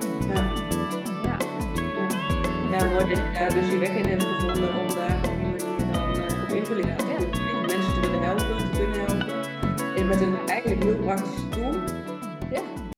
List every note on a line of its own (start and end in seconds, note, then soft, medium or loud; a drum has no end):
0.00 0.32 C#3 medium
0.00 0.31 A3 medium
0.00 11.48 A3 medium
0.00 0.32 B3 medium
0.00 0.32 C#4 medium
0.00 11.48 E4 medium
0.00 0.33 E4 medium
0.00 0.19 F#4 medium
0.00 0.33 B4 medium
0.00 mid tom medium
0.00 shaker medium
0.21 0.30 B1 medium
0.21 0.35 B4 medium
0.21 shaker soft
0.34 5.90 D3 medium
0.34 0.85 F#3 medium
0.34 5.90 F#3 medium
0.34 0.54 A3 medium
0.34 0.85 D4 medium
0.34 0.86 E4 medium
0.34 0.86 A4 loud
0.34 1.37 D5 loud
0.34 kick loud
0.34 shaker soft
0.56 0.69 A3 medium
0.56 mid tom medium
0.56 shaker soft
0.71 0.83 E2 medium
0.71 0.89 E4 loud
0.71 shaker medium
0.89 1.00 F#3 medium
0.89 1.04 D4 loud
0.89 1.00 D4 medium
0.89 1.01 E4 medium
0.89 1.01 B4 medium
0.89 shaker soft
1.05 1.24 A4 loud
1.05 mid tom medium
1.05 shaker soft
1.24 1.34 E1 medium
1.24 1.33 A3 medium
1.24 high bongo medium
1.39 1.89 F#3 medium
1.39 1.90 D4 medium
1.39 1.91 E4 medium
1.39 1.58 F#4 medium
1.39 1.91 A4 loud
1.39 cross-stick medium
1.39 shaker medium
1.60 1.74 B4 medium
1.60 kick medium
1.60 mid tom medium
1.60 shaker soft
1.74 1.87 E2 medium
1.74 1.93 A3 loud
1.74 2.12 C#5 medium
1.74 shaker soft
1.93 2.11 F#3 medium
1.93 2.08 A3 medium
1.93 2.11 D4 medium
1.93 2.12 E4 medium
1.93 2.12 A4 medium
2.10 2.29 E4 loud
2.10 2.82 C#5 loud
2.10 mid tom medium
2.10 high bongo loud
2.10 shaker medium
2.30 2.70 E2 loud
2.30 2.43 D4 loud
2.30 kick loud
2.30 shaker soft
2.43 2.65 F#3 medium
2.43 2.65 D4 medium
2.43 2.66 E4 medium
2.43 2.64 A4 loud
2.43 2.66 A4 loud
2.43 cross-stick medium
2.43 shaker soft
2.64 2.73 A3 medium
2.64 mid tom medium
2.78 3.10 F#3 medium
2.78 3.11 D4 medium
2.78 3.11 E4 medium
2.78 2.98 F#4 medium
2.78 3.12 A4 medium
2.78 3.53 B4 medium
2.78 kick loud
2.78 shaker medium
2.99 3.09 E2 medium
2.99 3.14 B4 medium
2.99 shaker soft
3.13 3.64 F#3 medium
3.13 3.33 A3 loud
3.13 3.64 D4 medium
3.13 3.65 E4 medium
3.13 3.65 A4 loud
3.13 kick loud
3.13 mid tom medium
3.13 shaker soft
3.35 3.48 A3 medium
3.35 shaker soft
3.50 3.62 E2 loud
3.50 3.69 E4 loud
3.50 4.22 A4 medium
3.50 shaker medium
3.68 3.79 F#3 medium
3.68 3.79 D4 medium
3.68 3.83 D4 medium
3.68 3.80 E4 medium
3.68 3.80 B4 medium
3.68 mid tom medium
3.68 shaker soft
3.85 4.04 A4 loud
3.85 shaker soft
4.04 4.13 E1 medium
4.04 4.13 A3 medium
4.04 high bongo loud
4.18 4.69 F#3 medium
4.18 4.69 D4 medium
4.18 4.70 E4 medium
4.18 4.38 F#4 medium
4.18 4.70 A4 loud
4.18 4.48 C#5 loud
4.18 mid tom medium
4.18 shaker medium
4.39 4.54 B4 medium
4.39 kick medium
4.39 shaker soft
4.49 4.55 E5 medium
4.54 4.66 E2 medium
4.54 4.72 A3 loud
4.54 5.21 D5 loud
4.54 shaker soft
4.73 4.90 F#3 medium
4.73 4.88 A3 medium
4.73 4.91 D4 medium
4.73 4.91 E4 medium
4.73 4.91 A4 medium
4.73 mid tom medium
4.89 5.08 E4 medium
4.89 high bongo medium
4.89 shaker medium
5.09 5.49 E1 loud
5.09 5.24 F#4 medium
5.09 kick loud
5.09 shaker soft
5.23 5.44 F#3 medium
5.23 5.42 A3 medium
5.23 5.45 D4 medium
5.23 5.45 E4 medium
5.23 5.46 A4 medium
5.23 cross-stick medium
5.23 mid tom medium
5.23 shaker soft
5.44 5.52 A3 medium
5.58 5.90 F#3 medium
5.58 5.77 D4 medium
5.58 5.90 D4 medium
5.58 5.91 E4 medium
5.58 5.91 A4 medium
5.58 shaker medium
5.79 6.19 B1 medium
5.79 5.93 F#4 medium
5.79 mid tom medium
5.79 shaker soft
5.94 11.48 C#3 medium
5.94 6.44 A3 medium
5.94 6.12 A3 loud
5.94 11.48 B3 medium
5.94 6.44 C#4 medium
5.94 6.45 E4 medium
5.94 6.45 B4 loud
5.94 7.33 D#5 loud
5.94 kick loud
5.94 mid tom medium
5.94 shaker soft
6.14 6.28 A3 medium
6.14 shaker soft
6.29 6.41 B1 medium
6.29 6.48 E4 loud
6.29 shaker medium
6.48 6.58 A3 medium
6.48 6.62 C#4 medium
6.48 6.59 C#4 medium
6.48 6.60 E4 medium
6.48 6.60 C#5 medium
6.48 mid tom medium
6.48 shaker soft
6.64 6.74 E4 medium
6.64 shaker soft
6.83 6.93 F#1 medium
6.83 6.92 A3 medium
6.83 high bongo medium
6.97 7.48 A3 medium
6.97 7.48 C#4 medium
6.97 7.49 E4 medium
6.97 7.16 F#4 medium
6.97 7.49 B4 loud
6.97 cross-stick medium
6.97 mid tom medium
6.97 shaker medium
7.18 7.33 B4 medium
7.18 kick medium
7.18 shaker soft
7.33 7.46 B1 medium
7.33 7.51 A3 loud
7.33 7.63 C#5 medium
7.33 shaker soft
7.53 7.69 A3 medium
7.53 7.67 A3 medium
7.53 7.70 C#4 medium
7.53 7.70 E4 medium
7.53 7.71 B4 medium
7.53 mid tom medium
7.64 7.68 D#5 medium
7.68 7.87 E4 loud
7.68 8.40 C#5 loud
7.68 high bongo medium
7.68 shaker medium
7.88 8.29 B1 loud
7.88 8.02 C#4 medium
7.88 kick loud
7.88 shaker soft
8.02 8.23 A3 medium
8.02 8.24 C#4 medium
8.02 8.14 E4 medium
8.02 8.25 E4 medium
8.02 8.25 B4 loud
8.02 cross-stick medium
8.02 mid tom medium
8.02 shaker soft
8.23 8.31 A3 medium
8.37 8.69 A3 medium
8.37 8.69 C#4 medium
8.37 8.70 E4 medium
8.37 8.56 F#4 medium
8.37 9.22 B4 loud
8.37 8.70 B4 medium
8.37 kick loud
8.37 shaker medium
8.58 8.67 B1 medium
8.58 8.72 B4 medium
8.58 mid tom medium
8.58 shaker soft
8.72 9.22 A3 medium
8.72 8.91 A3 medium
8.72 9.23 C#4 medium
8.72 9.23 E4 medium
8.72 9.24 B4 loud
8.72 kick loud
8.72 shaker soft
8.93 9.06 A3 medium
8.93 shaker soft
9.08 9.20 B1 medium
9.08 9.27 E4 loud
9.08 mid tom medium
9.08 shaker medium
9.21 9.28 F#5 medium
9.26 9.37 A3 medium
9.26 9.37 C#4 medium
9.26 9.41 C#4 medium
9.26 9.38 E4 medium
9.26 9.38 C#5 medium
9.26 9.80 E5 loud
9.26 shaker soft
9.43 9.53 E4 medium
9.43 shaker soft
9.62 9.72 F#1 medium
9.62 9.71 A3 medium
9.62 mid tom medium
9.62 high bongo medium
9.76 10.27 A3 medium
9.76 10.27 C#4 medium
9.76 10.28 E4 medium
9.76 9.96 F#4 medium
9.76 10.28 B4 medium
9.76 10.44 C#5 medium
9.76 shaker medium
9.97 10.12 B4 medium
9.97 kick medium
9.97 shaker soft
10.12 10.25 B1 medium
10.12 10.30 A3 loud
10.12 mid tom medium
10.12 shaker soft
10.31 10.48 A3 medium
10.31 10.46 A3 medium
10.31 10.48 C#4 medium
10.31 10.49 E4 medium
10.31 10.49 B4 loud
10.47 10.66 E4 loud
10.47 high bongo medium
10.47 shaker medium
10.67 11.08 B1 loud
10.67 10.81 C#4 loud
10.67 kick loud
10.67 mid tom medium
10.67 shaker soft
10.80 11.02 A3 medium
10.80 11.02 C#4 medium
10.80 10.93 E4 medium
10.80 11.03 E4 medium
10.80 11.04 B4 loud
10.80 cross-stick medium
10.80 shaker soft
11.02 11.10 A3 medium
11.16 11.48 A3 medium
11.16 11.48 C#4 medium
11.16 11.49 E4 medium
11.16 11.35 F#4 medium
11.16 11.49 B4 medium
11.16 mid tom medium
11.16 shaker medium
11.37 11.46 B1 medium
11.37 11.51 B4 medium
11.37 shaker soft
11.51 12.93 D3 medium
11.51 12.01 F#3 medium
11.51 12.93 F#3 medium
11.51 12.93 A3 medium
11.51 11.70 A3 loud
11.51 12.02 D4 medium
11.51 12.93 E4 medium
11.51 12.02 E4 medium
11.51 12.03 A4 loud
11.51 12.93 E5 medium
11.51 kick loud
11.51 shaker soft
11.72 11.85 A3 medium
11.72 mid tom medium
11.72 shaker soft
11.86 11.99 E2 medium
11.86 12.05 E4 loud
11.86 shaker medium
12.05 12.16 F#3 medium
12.05 12.16 D4 medium
12.05 12.20 D4 medium
12.05 12.17 E4 medium
12.05 12.18 B4 medium
12.05 shaker soft
12.21 12.32 E4 medium
12.21 mid tom medium
12.21 shaker soft
12.41 12.51 E1 medium
12.41 12.50 A3 medium
12.41 high bongo medium
12.55 12.93 F#3 medium
12.55 12.93 D4 medium
12.55 12.93 E4 medium
12.55 12.74 F#4 medium
12.55 12.93 A4 loud
12.55 cross-stick medium
12.55 shaker medium
12.76 12.91 B4 medium
12.76 kick medium
12.76 mid tom medium
12.76 shaker soft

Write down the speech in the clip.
Ja. Dus, uh, ja. Ja. Dus ja, mooi dat je daar dus je weg in hebt gevonden om daar op die manier dan uh, ook invulling aan te kunnen geven. Mensen te willen helpen, te kunnen helpen. En met een eigenlijk heel praktische tool. Ja.